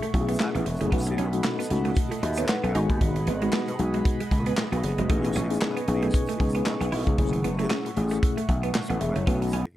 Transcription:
Already playing: A3 E5 F#5 C#6
0.02 A3, closed hi-hat
0.14 B1 A3 C#4 E4 F#4, muted clean electric guitar stroke, kick, closed hi-hat
0.21 G#4
0.29 B3, closed hi-hat
0.40 snare, clap
0.55 A1 B3, closed hi-hat
0.66 E1, muted clean electric guitar stroke, closed hi-hat
0.81 F#1 A3 C#4 E4 G#4, closed hi-hat
0.92 B1 A3 B3 C#4 D#4 F#4 A4 D#5 B5, kick, closed hi-hat
1.07 muted clean electric guitar stroke, closed hi-hat
1.18 B1 C#4, closed hi-hat
1.33 A3 C#4 D#4 F#4, closed hi-hat
1.44 snare, clap
1.59 B3, closed hi-hat
1.70 C#2 A3 C#4 D#4 F#4, muted clean electric guitar stroke, closed hi-hat
1.85 A3, closed hi-hat
1.97 kick, closed hi-hat
2.11 A3, closed hi-hat
2.23 D#2 F#4 D#5 E5, muted clean electric guitar stroke, closed hi-hat
2.37 B3 C#5, closed hi-hat
2.48 D#4 B4 F#5, muted clean electric guitar stroke, snare, clap
2.64 B1 B3 C#4 A4, closed hi-hat
2.75 G#1 G#3 B3 D#4 F#4 G#4 D#5 G#5 B5, closed hi-hat
2.90 D#2, kick, closed hi-hat
3.01 G#1, kick, closed hi-hat
3.16 muted clean electric guitar stroke, closed hi-hat
3.27 G#1 B3, closed hi-hat
3.41 G#3 B3 D#4 F#4, closed hi-hat
3.52 B3, snare, clap
3.68 muted clean electric guitar stroke, closed hi-hat
3.79 B1 G#3 B3 D#4 F#4, closed hi-hat
3.94 G#3, closed hi-hat
4.05 kick, closed hi-hat
4.20 G#3, closed hi-hat
4.31 C#2, muted clean electric guitar stroke, kick, closed hi-hat
4.46 B3, closed hi-hat
4.57 snare, clap
4.72 B1 B3 F#4, closed hi-hat
4.83 F#1 B3 G#4, muted clean electric guitar stroke, closed hi-hat
4.98 E1 G#3 F#4, closed hi-hat
5.09 A1 A3 B3 C#4 D#4 G#4 B4 G#5 C#6, kick, closed hi-hat
5.24 muted clean electric guitar stroke, closed hi-hat
5.36 A1 C#4, closed hi-hat
5.50 B3 C#4 D#4 G#4, closed hi-hat
5.61 snare, clap
5.77 B3, closed hi-hat
5.87 B1 B3 C#4 D#4 G#4, muted clean electric guitar stroke, closed hi-hat
6.02 A3, closed hi-hat
6.14 kick, closed hi-hat
6.29 A3, closed hi-hat
6.40 C#2 B3 C#4 D#4 G#4, muted clean electric guitar stroke, kick, closed hi-hat
6.55 B3, closed hi-hat
6.66 muted clean electric guitar stroke, snare, clap
6.81 B1 B3, closed hi-hat
6.92 B1 E4, open hi-hat
7.07 C#2 B3 C#4 D#4 G#4, kick, closed hi-hat
7.18 F#1 A3 C#4 E4 G#4 E5 F#5, kick, closed hi-hat
7.33 muted clean electric guitar stroke, closed hi-hat
7.44 F#1 B3, closed hi-hat
7.59 A3 C#4 E4 G#4, closed hi-hat
7.70 C#4, snare, clap
7.85 muted clean electric guitar stroke, closed hi-hat
7.96 A1 A3 C#4 E4 G#4, closed hi-hat
8.11 A3, closed hi-hat
8.23 kick, closed hi-hat
8.37 A3, closed hi-hat
8.49 B1, muted clean electric guitar stroke, kick, closed hi-hat
8.63 B3, closed hi-hat
8.74 snare, clap
8.90 A1 B3 A4 F#5, closed hi-hat
9.01 E1 G#4 E5, muted clean electric guitar stroke, closed hi-hat
9.16 F#1 A3 E4 C#5, closed hi-hat
9.27 B1 A3 B3 C#4 D#4 F#4 D#5 F#5 B5, kick, closed hi-hat
9.42 muted clean electric guitar stroke, closed hi-hat
9.53 B1 C#4, closed hi-hat

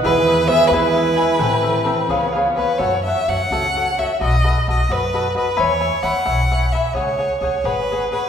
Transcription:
Already playing: B3 C#4 B4 F#5
0.02 E2 E3 E4 G#4 B4 E5 G#5
0.07 G#3 E4
0.27 G#4 B4 E5 G#5
0.47 B3 G#4 E5
0.52 B4 E5 G#5
0.67 E2 E4 B4
0.72 G#4 B4 E5 G#5
0.94 G#4 B4 E5 G#5
1.16 G#4 B4 E5 G#5
1.38 A1 E3 A3 C4 G4 A4 C5 E5 G5
1.63 A4 C5 E5 G5
1.84 C4 A4 C5 E5 G5
2.08 C#2 B3 F4 G#4 B4 C#5 F5
2.32 G#4 C#5 F5
2.37 B4 F5
2.56 G#4 B4 C#5 F5 B5
2.78 F#2 F#4 A4 C#5 F#5
3.04 F#4 A4 E5
3.08 C#5 F#5
3.28 F#2 F#4 A4 C#5 F#5
3.51 C#2 F#4 A4 C#5 F#5
3.76 F#4 A4 C#5 F#5
3.98 F#4 A4 C#5 E5 F#5
4.20 B1 F#4 A4 B4 D#5
4.44 F#4 A4 B4 D#5
4.68 B1 F#4 A4 B4 D#5
4.89 F#2 F#4 A4 B4 D#5
5.14 F#4 A4 B4 D#5
5.35 F#4 A4 B4 D#5
5.57 E2 C#5 E5 G#5 B5
5.80 C#5 E5 G#5 B5
6.02 E2 C#5 E5 F#5 G#5 B5
6.25 B1 C#5 E5 G#5 B5
6.51 C#5 E5 G#5 B5
6.72 C#5 E5 G#5 B5
6.93 C#2 G#4 C#5 F#5 G#5
7.18 G#4 C#5 F#5 G#5
7.40 C#2 G#4 C#5 F#5
7.44 G#5
7.64 G#1 G#4 B4 C#5 F#5 G#5
7.92 G#4 C#5 F#5 G#5
8.12 G#4 B4 C#5 F#5 G#5

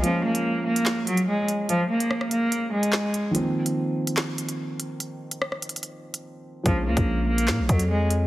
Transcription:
0.01 F3 G#3 A#3, closed hi-hat
0.06 C#4
0.25 A#3
0.35 closed hi-hat
0.66 A#3
0.76 closed hi-hat
0.86 snare, clap, closed hi-hat
1.07 F#3, closed hi-hat
1.17 closed hi-hat
1.28 G#3
1.48 closed hi-hat
1.69 F3, closed hi-hat
1.90 A#3
2.00 closed hi-hat
2.11 cross-stick
2.21 cross-stick
2.31 A#3, closed hi-hat
2.52 closed hi-hat
2.73 G#3
2.83 closed hi-hat
2.93 snare, clap
3.14 closed hi-hat
3.31 D#3 F3 A#3, closed hi-hat
3.36 C4
3.66 closed hi-hat
4.07 closed hi-hat
4.17 snare, clap, closed hi-hat
4.38 closed hi-hat
4.49 closed hi-hat
4.80 closed hi-hat
5.00 closed hi-hat
5.31 closed hi-hat
5.42 cross-stick
5.52 cross-stick
5.62 closed hi-hat
5.69 closed hi-hat
5.76 closed hi-hat
5.83 closed hi-hat
6.14 closed hi-hat
6.63 A#1 F3 G#3 A#3, kick, closed hi-hat
6.68 C#4
6.86 C#2 A#3
6.97 A#1, kick, closed hi-hat
7.28 A#3
7.38 closed hi-hat
7.48 A#2, snare, clap, closed hi-hat
7.59 A#1
7.69 F2 F#3, kick, closed hi-hat
7.79 closed hi-hat
7.90 G#3
8.11 closed hi-hat

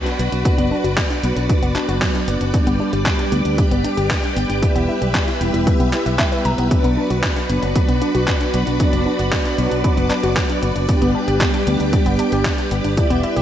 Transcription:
Already playing: F#3 B3 D4 F#4 B4 D5
0.06 D4, closed hi-hat
0.19 B1 B3, closed hi-hat
0.32 B1 D4, closed hi-hat
0.45 F#3 B3 D4 D5, kick, closed hi-hat
0.58 F#1 B3, closed hi-hat
0.71 D4
0.84 F#1 F#4, closed hi-hat
0.97 kick, clap, closed hi-hat
1.10 D4, closed hi-hat
1.23 B1 F#3 B3 D4 B4, closed hi-hat
1.36 B1 D4, closed hi-hat
1.49 kick, closed hi-hat
1.62 F#1 B3, closed hi-hat
1.75 D4, clap, closed hi-hat
1.88 F#1 F#4, closed hi-hat
2.02 kick, clap, closed hi-hat
2.14 D4, closed hi-hat
2.28 F#1 B3, closed hi-hat
2.41 F#1 D4, closed hi-hat
2.54 G3 B3 D4 G4 B4 D6, kick, closed hi-hat
2.67 G1 B3, closed hi-hat
2.80 D4
2.93 G1 G4, closed hi-hat
3.06 kick, clap, closed hi-hat
3.19 D4, closed hi-hat
3.32 D2 G3 B3 D4 B4, closed hi-hat
3.45 D2 D4, closed hi-hat
3.58 kick, closed hi-hat
3.71 G1 B3, closed hi-hat
3.84 D4, closed hi-hat
3.97 G1 G4, closed hi-hat
4.10 kick, clap, closed hi-hat
4.23 D4, closed hi-hat
4.36 G1 B3, closed hi-hat
4.49 G1 D4, closed hi-hat
4.62 G3 B3 E4 D5 E5, kick, closed hi-hat
4.75 E1 B3, closed hi-hat
4.89 E4
5.01 B1 G4, closed hi-hat
5.15 kick, clap, closed hi-hat
5.28 E4, closed hi-hat
5.41 E1 G3 B3 E4 B4, closed hi-hat
5.54 E1 E4, closed hi-hat
5.67 kick, closed hi-hat
5.80 B1 B3, closed hi-hat
5.93 E4, clap, closed hi-hat
6.06 B1 E5, closed hi-hat
6.19 E5, kick, clap, closed hi-hat
6.32 B4, closed hi-hat
6.45 B1 A#5, closed hi-hat
6.58 B1 B3, closed hi-hat
6.71 F#3 B3 D4 F#4 B4 D5, kick, closed hi-hat
6.84 B1 B3, closed hi-hat
6.97 D4
7.10 B1 F#4, closed hi-hat
7.23 kick, clap, closed hi-hat
7.36 D4, closed hi-hat
7.49 F#1 F#3 B3 D4 B4, closed hi-hat
7.62 F#1 D4, closed hi-hat
7.75 kick, closed hi-hat
7.89 B1 B3, closed hi-hat
8.02 D4, closed hi-hat
8.15 B1 F#4, closed hi-hat
8.28 kick, clap, closed hi-hat
8.41 D4, closed hi-hat
8.54 B1 B3, closed hi-hat
8.67 B1 D4, closed hi-hat
8.80 F#3 B3 D4 D5, kick, closed hi-hat
8.93 F#1 B3, closed hi-hat
9.06 D4
9.19 F#1 F#4, closed hi-hat
9.32 kick, clap, closed hi-hat
9.45 D4, closed hi-hat
9.58 B1 F#3 B3 D4 B4, closed hi-hat
9.71 B1 D4, closed hi-hat
9.84 kick, closed hi-hat
9.97 F#1 B3, closed hi-hat
10.10 D4, clap, closed hi-hat
10.23 F#1 F#4, closed hi-hat
10.36 kick, clap, closed hi-hat
10.49 D4, closed hi-hat
10.62 F#1 B3, closed hi-hat
10.76 F#1 D4, closed hi-hat
10.89 G3 B3 D4 G4 B4 D6, kick, closed hi-hat
11.02 G1 B3, closed hi-hat
11.15 D4
11.28 G1 G4, closed hi-hat
11.41 kick, clap, closed hi-hat
11.54 D4, closed hi-hat
11.67 D2 G3 B3 D4 B4, closed hi-hat
11.80 D2 D4, closed hi-hat
11.93 kick, closed hi-hat
12.06 G1 B3, closed hi-hat
12.19 D4, closed hi-hat
12.32 G1 G4, closed hi-hat
12.45 kick, clap, closed hi-hat
12.58 D4, closed hi-hat
12.71 G1 B3, closed hi-hat
12.84 G1 D4, closed hi-hat
12.97 G3 B3 E4 B4 D5 E5, kick, closed hi-hat
13.10 E1 B3, closed hi-hat
13.23 E4, closed hi-hat
13.36 B1 G4, closed hi-hat

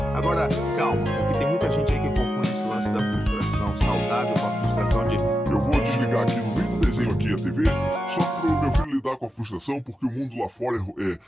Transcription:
Already playing: C#2 C#3 C#4 G#4 D#5
0.23 C#4, closed hi-hat
0.50 F4 A#4 F5, snare, closed hi-hat
0.78 G#3, closed hi-hat
0.92 G#1
1.06 C#4 C5 G5, closed hi-hat
1.20 G#1
1.34 A#4 C#5 F5, closed hi-hat
1.60 A1 C#4 G#4 D#5, closed hi-hat
1.89 G#1 G#3 F#4 C#5, kick, closed hi-hat
2.16 D#4, kick, closed hi-hat
2.43 F#4, snare, closed hi-hat
2.71 G#3, closed hi-hat
2.85 G#2
2.99 D#4, high tom
3.13 G#1, high tom
3.26 C#5, kick
3.40 G#1, snare
3.53 D#4, floor tom
3.67 floor tom
3.80 A#1 A#2 F3 G#3 C#4 F4 G#4 C#5 D#5, kick, crash
4.08 closed hi-hat
4.36 F5 C6, snare, closed hi-hat
4.63 A#1, closed hi-hat
4.77 D#5 A#5
4.91 C#5 G#5, kick, closed hi-hat
5.06 G#1
5.18 closed hi-hat
5.46 C#2 C5 G5, closed hi-hat
5.72 A#2 F3 G#3 C#4 F4 A#4 C#5 F5, kick, closed hi-hat
6.01 closed hi-hat
6.28 snare, closed hi-hat
6.47 G#4 D#5
6.56 A#1, snare, closed hi-hat
6.83 kick, closed hi-hat
6.97 A#1
7.10 G1, closed hi-hat
7.38 closed hi-hat
7.65 F#1 F#3 A#3 C#4 F4 A#4 C#5 G#5, kick, closed hi-hat
7.92 F#5 C#6, closed hi-hat
8.20 F5 C6, snare, closed hi-hat
8.48 F#1, closed hi-hat
8.74 D#5 A#5, kick, closed hi-hat

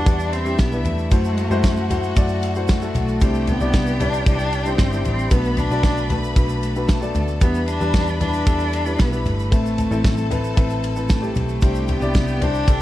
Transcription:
Already playing: E3 G3 D4 E4 F#4 B4 D5 F#5
0.05 E2 G3 D4 E4 B4, kick, ride, shaker
0.19 shaker
0.33 C4 E4 E5, ride, shaker
0.45 G3 D4 E4 G4, shaker
0.59 B1 B3, kick, snare, ride, shaker
0.72 G3 D4 E4 B4, shaker
0.85 E2 A3, floor tom, ride, shaker
0.98 shaker
1.11 F#2 A3 E4 F#4 C5 F#5, kick, ride, shaker
1.24 shaker
1.38 ride, shaker
1.50 F#2 A3 E4 F#4 C5, shaker
1.64 F#2, kick, snare, ride, shaker
1.77 shaker
1.90 A3 E4 F#4 C5, floor tom, ride, shaker
2.03 shaker
2.16 F#2 A3 E4 F#4 D5, kick, ride, shaker
2.29 shaker
2.43 ride, shaker
2.55 A3 E4 F#4 C5, shaker
2.68 A3, kick, snare, ride, shaker
2.82 A3 E4 F#4 A4, shaker
2.95 B1 A3, floor tom, ride, shaker
3.08 shaker
3.21 C2 C3 G3 D4 E4 G4 C5 G5, kick, ride, shaker
3.35 shaker
3.47 B3, floor tom, ride, shaker
3.60 C2 G3 D4 E4 D5, shaker
3.73 C2, kick, snare, ride, shaker
3.86 shaker
4.00 G3 D4 E4 B4, floor tom, ride, shaker
4.13 shaker
4.26 C2 G3 D4 E4 D5, kick, ride, shaker
4.39 shaker
4.53 ride, shaker
4.65 G3 C4 D4 E4 C5, shaker
4.78 G1, kick, snare, ride, shaker
4.92 G3 D4 E4 C5, shaker
5.05 A1 C4, floor tom, ride, shaker
5.19 shaker
5.31 B1 B2 A3 B3 D4 F#4 B4 B5, kick, ride, shaker
5.45 shaker
5.57 D4, floor tom, ride, shaker
5.71 B1 A3 D4 F#4 D5, shaker
5.83 B1, kick, snare, ride, shaker
5.97 shaker
6.10 A3 D4 F#4 B4, floor tom, ride, shaker
6.24 shaker
6.36 B1 A3 D4 F#4 B4, kick, ride, shaker
6.49 shaker
6.63 ride, shaker
6.76 A3 D4 F#4 B4, shaker
6.89 A3 A4 A5, kick, snare, ride, shaker
7.02 A3 D4 F#4 D5, shaker
7.15 D2 A3, floor tom, ride, shaker
7.28 shaker
7.41 E2 E3 G3 B3 D4 E4 B4 B5, kick, ride, shaker
7.55 shaker
7.68 D4, ride, shaker
7.80 E2 G3 D4 E4 B4, shaker
7.94 E2, kick, snare, ride, shaker
8.07 shaker
8.20 G3 D4 E4 B4, floor tom, ride, shaker
8.33 shaker
8.46 E2 G3 D4 E4 A4, kick, ride, shaker
8.60 shaker
8.73 ride, shaker
8.86 G3 D4 E4 B4, shaker
8.99 B1 B3, kick, snare, ride, shaker
9.12 G3 D4 E4 B4, shaker
9.25 G1 A3, floor tom, ride, shaker
9.39 shaker
9.51 A1 A2 A3 C4 E4 A4 B4 A5, kick, ride, shaker
9.66 shaker
9.78 floor tom, ride, shaker
9.91 A1 A3 C4 E4 A4, shaker
10.04 A1, kick, snare, ride, shaker
10.17 shaker
10.31 A3 C4 E4 B4, floor tom, ride, shaker
10.44 shaker
10.57 A1 A3 C4 E4 B4, kick, ride, shaker
10.70 shaker
10.84 ride, shaker
10.96 A3 C4 E4 B4, shaker
11.09 A3, kick, snare, ride, shaker
11.22 A3 C4 E4 G4, shaker
11.35 B1 A3, floor tom, ride, shaker
11.49 shaker
11.61 C2 C3 G3 D4 E4 G4 C5 G5, kick, ride, shaker
11.75 shaker
11.88 B3, floor tom, ride, shaker
12.02 C2 G3 D4 E4 D5, shaker
12.14 C2, kick, snare, ride, shaker
12.27 shaker
12.41 G3 D4 E4 C5, floor tom, ride, shaker
12.54 shaker
12.67 C2 G3 D4 E4 A4, kick, ride, shaker

